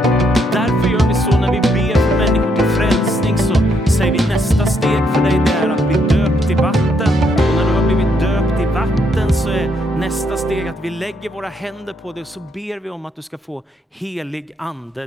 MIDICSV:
0, 0, Header, 1, 8, 480
1, 0, Start_track
1, 0, Tempo, 638298
1, 1711, Time_signature, 4, 2, 24, 8
1, 10263, End_track
2, 0, Start_track
2, 0, Title_t, "Grand piano"
2, 0, Program_c, 0, 0
2, 0, Control_c, 0, 64, 127
2, 0, Note_on_c, 0, 47, 71
2, 0, Note_on_c, 0, 59, 83
2, 0, Note_on_c, 0, 62, 80
2, 0, Note_on_c, 0, 66, 79
2, 0, Note_on_c, 0, 71, 80
2, 0, Note_on_c, 0, 74, 93
2, 29, Note_off_c, 0, 59, 0
2, 29, Note_on_c, 0, 59, 88
2, 30, Note_off_c, 0, 62, 0
2, 30, Note_on_c, 0, 62, 76
2, 34, Note_off_c, 0, 66, 0
2, 34, Note_on_c, 0, 66, 79
2, 36, Note_off_c, 0, 71, 0
2, 36, Note_on_c, 0, 71, 77
2, 37, Note_on_c, 0, 72, 75
2, 83, Note_off_c, 0, 72, 0
2, 87, Note_off_c, 0, 74, 0
2, 87, Note_on_c, 0, 74, 96
2, 480, Note_off_c, 0, 47, 0
2, 512, Note_on_c, 0, 83, 70
2, 735, Note_off_c, 0, 83, 0
2, 751, Note_on_c, 0, 81, 73
2, 862, Note_off_c, 0, 81, 0
2, 870, Note_on_c, 0, 79, 71
2, 928, Note_off_c, 0, 59, 0
2, 928, Note_off_c, 0, 62, 0
2, 930, Note_off_c, 0, 66, 0
2, 931, Note_off_c, 0, 71, 0
2, 956, Note_off_c, 0, 74, 0
2, 982, Note_off_c, 0, 79, 0
2, 989, Note_on_c, 0, 78, 76
2, 1213, Note_off_c, 0, 78, 0
2, 1229, Note_on_c, 0, 74, 78
2, 1453, Note_off_c, 0, 74, 0
2, 1463, Note_on_c, 0, 60, 91
2, 1467, Note_on_c, 0, 45, 78
2, 1467, Note_on_c, 0, 64, 83
2, 1467, Note_on_c, 0, 76, 73
2, 1469, Note_on_c, 0, 67, 85
2, 1470, Note_on_c, 0, 69, 84
2, 1473, Note_on_c, 0, 72, 100
2, 1481, Control_c, 0, 64, 0
2, 1591, Control_c, 0, 64, 127
2, 1692, Note_off_c, 0, 76, 0
2, 1916, Note_off_c, 0, 60, 0
2, 1917, Note_off_c, 0, 64, 0
2, 1919, Note_off_c, 0, 67, 0
2, 1919, Note_off_c, 0, 69, 0
2, 1920, Note_off_c, 0, 72, 0
2, 1944, Note_on_c, 0, 60, 82
2, 1945, Note_on_c, 0, 64, 76
2, 1949, Note_on_c, 0, 67, 80
2, 1951, Note_on_c, 0, 69, 77
2, 1952, Note_on_c, 0, 71, 96
2, 2159, Note_off_c, 0, 45, 0
2, 2845, Note_off_c, 0, 60, 0
2, 2845, Note_off_c, 0, 64, 0
2, 2848, Note_off_c, 0, 67, 0
2, 2849, Note_off_c, 0, 69, 0
2, 2849, Note_off_c, 0, 71, 0
2, 3628, Note_on_c, 0, 60, 84
2, 3630, Note_on_c, 0, 62, 77
2, 3632, Note_on_c, 0, 50, 70
2, 3633, Note_on_c, 0, 66, 75
2, 3635, Note_on_c, 0, 69, 77
2, 3637, Note_on_c, 0, 72, 94
2, 3642, Control_c, 0, 64, 0
2, 3767, Control_c, 0, 64, 127
2, 3854, Note_off_c, 0, 60, 0
2, 3855, Note_off_c, 0, 62, 0
2, 3856, Note_off_c, 0, 66, 0
2, 3857, Note_off_c, 0, 69, 0
2, 3858, Note_off_c, 0, 72, 0
2, 3871, Note_on_c, 0, 60, 86
2, 3873, Note_on_c, 0, 62, 79
2, 3874, Note_on_c, 0, 66, 81
2, 3877, Note_on_c, 0, 69, 79
2, 3878, Note_on_c, 0, 72, 89
2, 4321, Note_off_c, 0, 50, 0
2, 4768, Note_off_c, 0, 60, 0
2, 4769, Note_off_c, 0, 62, 0
2, 4770, Note_off_c, 0, 66, 0
2, 4771, Note_off_c, 0, 69, 0
2, 4772, Note_off_c, 0, 72, 0
2, 5069, Note_on_c, 0, 81, 73
2, 5293, Note_off_c, 0, 81, 0
2, 5308, Note_on_c, 0, 78, 70
2, 5533, Note_off_c, 0, 78, 0
2, 5534, Note_on_c, 0, 64, 79
2, 5544, Note_on_c, 0, 67, 73
2, 5552, Note_on_c, 0, 33, 76
2, 5557, Note_on_c, 0, 69, 74
2, 5560, Control_c, 0, 64, 0
2, 5569, Note_on_c, 0, 72, 83
2, 5679, Control_c, 0, 64, 127
2, 8560, Note_off_c, 0, 64, 0
2, 8565, Note_off_c, 0, 67, 0
2, 8569, Note_off_c, 0, 33, 0
2, 8572, Note_off_c, 0, 69, 0
2, 8577, Note_off_c, 0, 72, 0
2, 9360, Control_c, 0, 64, 0
2, 10263, End_track
3, 0, Start_track
3, 0, Title_t, "Analog polysynth"
3, 0, Program_c, 1, 90
3, 4109, Note_on_c, 1, 62, 102
3, 4109, Note_on_c, 1, 69, 111
3, 4110, Note_on_c, 1, 54, 99
3, 4212, Note_off_c, 1, 54, 0
3, 4212, Note_off_c, 1, 62, 0
3, 4212, Note_off_c, 1, 69, 0
3, 5071, Note_on_c, 1, 54, 79
3, 5071, Note_on_c, 1, 62, 83
3, 5071, Note_on_c, 1, 69, 91
3, 5173, Note_off_c, 1, 54, 0
3, 5173, Note_off_c, 1, 62, 0
3, 5173, Note_off_c, 1, 69, 0
3, 5310, Note_on_c, 1, 69, 109
3, 5311, Note_on_c, 1, 54, 97
3, 5311, Note_on_c, 1, 62, 92
3, 5514, Note_off_c, 1, 69, 0
3, 5515, Note_off_c, 1, 54, 0
3, 5515, Note_off_c, 1, 62, 0
3, 5549, Note_on_c, 1, 52, 89
3, 5550, Note_on_c, 1, 60, 92
3, 5550, Note_on_c, 1, 67, 101
3, 8041, Note_off_c, 1, 52, 0
3, 8042, Note_off_c, 1, 60, 0
3, 8042, Note_off_c, 1, 67, 0
3, 10263, End_track
4, 0, Start_track
4, 0, Title_t, "Clean electric guitar"
4, 0, Program_c, 2, 27
4, 33, Note_on_c, 2, 59, 79
4, 129, Note_off_c, 2, 59, 0
4, 155, Note_on_c, 2, 54, 83
4, 250, Note_off_c, 2, 54, 0
4, 393, Note_on_c, 2, 57, 83
4, 489, Note_off_c, 2, 57, 0
4, 630, Note_on_c, 2, 54, 84
4, 727, Note_off_c, 2, 54, 0
4, 749, Note_on_c, 2, 57, 91
4, 847, Note_off_c, 2, 57, 0
4, 1112, Note_on_c, 2, 59, 73
4, 1209, Note_off_c, 2, 59, 0
4, 1230, Note_on_c, 2, 59, 82
4, 1327, Note_off_c, 2, 59, 0
4, 1587, Note_on_c, 2, 62, 74
4, 1686, Note_off_c, 2, 62, 0
4, 1708, Note_on_c, 2, 57, 84
4, 1806, Note_off_c, 2, 57, 0
4, 1948, Note_on_c, 2, 60, 77
4, 2046, Note_off_c, 2, 60, 0
4, 2312, Note_on_c, 2, 57, 83
4, 2409, Note_off_c, 2, 57, 0
4, 2552, Note_on_c, 2, 55, 76
4, 2648, Note_off_c, 2, 55, 0
4, 2671, Note_on_c, 2, 57, 85
4, 2768, Note_off_c, 2, 57, 0
4, 3030, Note_on_c, 2, 60, 79
4, 3127, Note_off_c, 2, 60, 0
4, 3273, Note_on_c, 2, 55, 78
4, 3369, Note_off_c, 2, 55, 0
4, 3510, Note_on_c, 2, 57, 79
4, 3608, Note_off_c, 2, 57, 0
4, 3870, Note_on_c, 2, 60, 80
4, 3967, Note_off_c, 2, 60, 0
4, 3991, Note_on_c, 2, 54, 81
4, 4088, Note_off_c, 2, 54, 0
4, 4230, Note_on_c, 2, 57, 86
4, 4327, Note_off_c, 2, 57, 0
4, 4470, Note_on_c, 2, 54, 81
4, 4567, Note_off_c, 2, 54, 0
4, 4592, Note_on_c, 2, 57, 85
4, 4688, Note_off_c, 2, 57, 0
4, 4952, Note_on_c, 2, 60, 71
4, 5048, Note_off_c, 2, 60, 0
4, 5072, Note_on_c, 2, 60, 76
4, 5169, Note_off_c, 2, 60, 0
4, 5432, Note_on_c, 2, 62, 70
4, 5529, Note_off_c, 2, 62, 0
4, 5552, Note_on_c, 2, 60, 79
4, 5696, Note_off_c, 2, 60, 0
4, 10263, End_track
5, 0, Start_track
5, 0, Title_t, "String machine"
5, 0, Program_c, 3, 50
5, 0, Note_on_c, 3, 50, 77
5, 0, Note_on_c, 3, 54, 70
5, 0, Note_on_c, 3, 59, 70
5, 0, Note_on_c, 3, 66, 84
5, 1440, Note_off_c, 3, 50, 0
5, 1453, Note_off_c, 3, 54, 0
5, 1454, Note_off_c, 3, 59, 0
5, 1454, Note_off_c, 3, 66, 0
5, 1469, Note_on_c, 3, 57, 74
5, 1469, Note_on_c, 3, 64, 94
5, 1471, Note_on_c, 3, 48, 85
5, 1471, Note_on_c, 3, 55, 78
5, 3608, Note_off_c, 3, 57, 0
5, 3608, Note_off_c, 3, 64, 0
5, 3609, Note_off_c, 3, 55, 0
5, 3629, Note_on_c, 3, 57, 71
5, 3630, Note_on_c, 3, 54, 71
5, 3630, Note_on_c, 3, 62, 83
5, 5521, Note_off_c, 3, 48, 0
5, 5531, Note_off_c, 3, 54, 0
5, 5531, Note_off_c, 3, 57, 0
5, 5531, Note_off_c, 3, 62, 0
5, 5552, Note_on_c, 3, 55, 68
5, 5553, Note_on_c, 3, 48, 80
5, 5553, Note_on_c, 3, 57, 66
5, 5553, Note_on_c, 3, 64, 82
5, 8043, Note_off_c, 3, 48, 0
5, 8043, Note_off_c, 3, 55, 0
5, 8043, Note_off_c, 3, 57, 0
5, 8043, Note_off_c, 3, 64, 0
5, 10263, End_track
6, 0, Start_track
6, 0, Title_t, "FM bass"
6, 0, Program_c, 4, 39
6, 28, Note_on_c, 4, 35, 104
6, 288, Note_off_c, 4, 35, 0
6, 508, Note_on_c, 4, 35, 109
6, 682, Note_off_c, 4, 35, 0
6, 750, Note_on_c, 4, 35, 109
6, 923, Note_off_c, 4, 35, 0
6, 989, Note_on_c, 4, 36, 102
6, 1162, Note_off_c, 4, 36, 0
6, 1229, Note_on_c, 4, 35, 106
6, 1403, Note_off_c, 4, 35, 0
6, 1469, Note_on_c, 4, 33, 98
6, 1815, Note_off_c, 4, 33, 0
6, 1951, Note_on_c, 4, 33, 112
6, 2210, Note_off_c, 4, 33, 0
6, 2430, Note_on_c, 4, 33, 104
6, 2603, Note_off_c, 4, 33, 0
6, 2669, Note_on_c, 4, 33, 105
6, 2842, Note_off_c, 4, 33, 0
6, 2910, Note_on_c, 4, 33, 99
6, 3083, Note_off_c, 4, 33, 0
6, 3147, Note_on_c, 4, 33, 96
6, 3321, Note_off_c, 4, 33, 0
6, 3389, Note_on_c, 4, 33, 99
6, 3562, Note_off_c, 4, 33, 0
6, 3631, Note_on_c, 4, 38, 101
6, 3803, Note_off_c, 4, 38, 0
6, 3871, Note_on_c, 4, 38, 103
6, 4130, Note_off_c, 4, 38, 0
6, 4351, Note_on_c, 4, 38, 108
6, 4524, Note_off_c, 4, 38, 0
6, 4590, Note_on_c, 4, 38, 106
6, 4832, Note_on_c, 4, 40, 93
6, 4843, Note_off_c, 4, 38, 0
6, 5004, Note_off_c, 4, 40, 0
6, 5072, Note_on_c, 4, 38, 93
6, 5244, Note_off_c, 4, 38, 0
6, 5313, Note_on_c, 4, 38, 100
6, 5485, Note_off_c, 4, 38, 0
6, 5551, Note_on_c, 4, 33, 92
6, 8042, Note_off_c, 4, 33, 0
6, 10263, End_track
7, 0, Start_track
7, 0, Title_t, "Muted clean electric guitar strokes"
7, 511, Note_on_c, 9, 29, 46
7, 586, Note_off_c, 9, 29, 0
7, 869, Note_on_c, 9, 29, 48
7, 945, Note_off_c, 9, 29, 0
7, 1349, Note_on_c, 9, 29, 43
7, 1424, Note_off_c, 9, 29, 0
7, 1830, Note_on_c, 9, 29, 46
7, 1905, Note_off_c, 9, 29, 0
7, 2433, Note_on_c, 9, 29, 46
7, 2508, Note_off_c, 9, 29, 0
7, 2792, Note_on_c, 9, 29, 48
7, 2867, Note_off_c, 9, 29, 0
7, 3391, Note_on_c, 9, 29, 45
7, 3466, Note_off_c, 9, 29, 0
7, 3749, Note_on_c, 9, 29, 45
7, 3825, Note_off_c, 9, 29, 0
7, 4350, Note_on_c, 9, 29, 46
7, 4425, Note_off_c, 9, 29, 0
7, 4712, Note_on_c, 9, 29, 46
7, 4787, Note_off_c, 9, 29, 0
7, 5190, Note_on_c, 9, 29, 43
7, 5265, Note_off_c, 9, 29, 0
7, 10263, End_track
8, 0, Start_track
8, 0, Title_t, "Drums"
8, 33, Note_on_c, 9, 42, 68
8, 108, Note_off_c, 9, 42, 0
8, 150, Note_on_c, 9, 42, 59
8, 225, Note_off_c, 9, 42, 0
8, 268, Note_on_c, 9, 39, 94
8, 271, Note_on_c, 9, 54, 71
8, 273, Note_on_c, 9, 38, 107
8, 273, Note_on_c, 9, 42, 94
8, 343, Note_off_c, 9, 39, 0
8, 346, Note_off_c, 9, 54, 0
8, 348, Note_off_c, 9, 38, 0
8, 348, Note_off_c, 9, 42, 0
8, 511, Note_on_c, 9, 42, 77
8, 586, Note_off_c, 9, 42, 0
8, 632, Note_on_c, 9, 42, 54
8, 707, Note_off_c, 9, 42, 0
8, 749, Note_on_c, 9, 42, 99
8, 750, Note_on_c, 9, 36, 99
8, 824, Note_off_c, 9, 42, 0
8, 825, Note_off_c, 9, 36, 0
8, 988, Note_on_c, 9, 42, 80
8, 990, Note_on_c, 9, 36, 100
8, 1064, Note_off_c, 9, 42, 0
8, 1065, Note_off_c, 9, 36, 0
8, 1229, Note_on_c, 9, 39, 86
8, 1230, Note_on_c, 9, 54, 65
8, 1231, Note_on_c, 9, 38, 102
8, 1232, Note_on_c, 9, 42, 94
8, 1304, Note_off_c, 9, 39, 0
8, 1305, Note_off_c, 9, 54, 0
8, 1306, Note_off_c, 9, 38, 0
8, 1307, Note_off_c, 9, 42, 0
8, 1467, Note_on_c, 9, 46, 75
8, 1469, Note_on_c, 9, 36, 113
8, 1543, Note_off_c, 9, 46, 0
8, 1544, Note_off_c, 9, 36, 0
8, 1708, Note_on_c, 9, 42, 95
8, 1783, Note_off_c, 9, 42, 0
8, 1951, Note_on_c, 9, 42, 67
8, 2026, Note_off_c, 9, 42, 0
8, 2069, Note_on_c, 9, 42, 65
8, 2144, Note_off_c, 9, 42, 0
8, 2187, Note_on_c, 9, 39, 90
8, 2189, Note_on_c, 9, 54, 70
8, 2191, Note_on_c, 9, 38, 107
8, 2191, Note_on_c, 9, 42, 92
8, 2262, Note_off_c, 9, 39, 0
8, 2265, Note_off_c, 9, 54, 0
8, 2266, Note_off_c, 9, 38, 0
8, 2266, Note_off_c, 9, 42, 0
8, 2429, Note_on_c, 9, 42, 74
8, 2504, Note_off_c, 9, 42, 0
8, 2549, Note_on_c, 9, 42, 50
8, 2624, Note_off_c, 9, 42, 0
8, 2667, Note_on_c, 9, 42, 92
8, 2669, Note_on_c, 9, 36, 101
8, 2743, Note_off_c, 9, 42, 0
8, 2744, Note_off_c, 9, 36, 0
8, 2906, Note_on_c, 9, 42, 82
8, 2909, Note_on_c, 9, 36, 99
8, 2981, Note_off_c, 9, 42, 0
8, 2985, Note_off_c, 9, 36, 0
8, 3149, Note_on_c, 9, 39, 82
8, 3149, Note_on_c, 9, 54, 63
8, 3150, Note_on_c, 9, 38, 103
8, 3151, Note_on_c, 9, 42, 89
8, 3224, Note_off_c, 9, 39, 0
8, 3224, Note_off_c, 9, 54, 0
8, 3226, Note_off_c, 9, 38, 0
8, 3226, Note_off_c, 9, 42, 0
8, 3388, Note_on_c, 9, 46, 76
8, 3389, Note_on_c, 9, 36, 101
8, 3463, Note_off_c, 9, 46, 0
8, 3464, Note_off_c, 9, 36, 0
8, 3627, Note_on_c, 9, 42, 99
8, 3703, Note_off_c, 9, 42, 0
8, 3869, Note_on_c, 9, 42, 66
8, 3944, Note_off_c, 9, 42, 0
8, 3989, Note_on_c, 9, 42, 61
8, 4064, Note_off_c, 9, 42, 0
8, 4108, Note_on_c, 9, 54, 71
8, 4110, Note_on_c, 9, 38, 110
8, 4110, Note_on_c, 9, 42, 91
8, 4111, Note_on_c, 9, 39, 89
8, 4183, Note_off_c, 9, 54, 0
8, 4185, Note_off_c, 9, 38, 0
8, 4185, Note_off_c, 9, 42, 0
8, 4186, Note_off_c, 9, 39, 0
8, 4348, Note_on_c, 9, 42, 69
8, 4423, Note_off_c, 9, 42, 0
8, 4470, Note_on_c, 9, 42, 53
8, 4545, Note_off_c, 9, 42, 0
8, 4588, Note_on_c, 9, 42, 98
8, 4589, Note_on_c, 9, 48, 58
8, 4591, Note_on_c, 9, 36, 100
8, 4663, Note_off_c, 9, 42, 0
8, 4664, Note_off_c, 9, 48, 0
8, 4666, Note_off_c, 9, 36, 0
8, 4709, Note_on_c, 9, 48, 57
8, 4785, Note_off_c, 9, 48, 0
8, 4828, Note_on_c, 9, 42, 80
8, 4903, Note_off_c, 9, 42, 0
8, 4950, Note_on_c, 9, 47, 75
8, 5025, Note_off_c, 9, 47, 0
8, 5068, Note_on_c, 9, 45, 89
8, 5070, Note_on_c, 9, 42, 87
8, 5071, Note_on_c, 9, 39, 80
8, 5143, Note_off_c, 9, 45, 0
8, 5146, Note_off_c, 9, 39, 0
8, 5146, Note_off_c, 9, 42, 0
8, 5307, Note_on_c, 9, 46, 72
8, 5309, Note_on_c, 9, 43, 107
8, 5382, Note_off_c, 9, 46, 0
8, 5384, Note_off_c, 9, 43, 0
8, 5429, Note_on_c, 9, 43, 96
8, 5504, Note_off_c, 9, 43, 0
8, 5549, Note_on_c, 9, 49, 85
8, 5550, Note_on_c, 9, 36, 101
8, 5552, Note_on_c, 9, 39, 85
8, 5624, Note_off_c, 9, 49, 0
8, 5625, Note_off_c, 9, 36, 0
8, 5627, Note_off_c, 9, 39, 0
8, 6748, Note_on_c, 9, 47, 66
8, 6824, Note_off_c, 9, 47, 0
8, 6869, Note_on_c, 9, 43, 71
8, 6944, Note_off_c, 9, 43, 0
8, 6989, Note_on_c, 9, 36, 85
8, 7065, Note_off_c, 9, 36, 0
8, 10263, End_track
0, 0, End_of_file